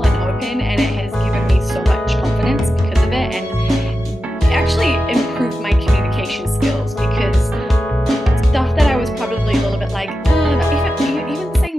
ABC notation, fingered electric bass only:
X:1
M:4/4
L:1/16
Q:"Swing 16ths" 1/4=82
K:Alyd
V:1 name="Fingered electric bass" clef=bass
G,,,2 z G,,,3 A,,,4 z B,,, A,,,2 E,,, z | F,,,2 z A,,,4 z E,,,4 z4 | G,,,2 z G,,,3 A,,,4 z B,,, z A,,, E,,,2 | F,,,2 z A,,,4 z E,,,4 z4 |]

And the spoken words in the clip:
and open. And it has given me so much confidence because of it and actually improved my communication skills because stuff that I was probably a little bit like, even even saying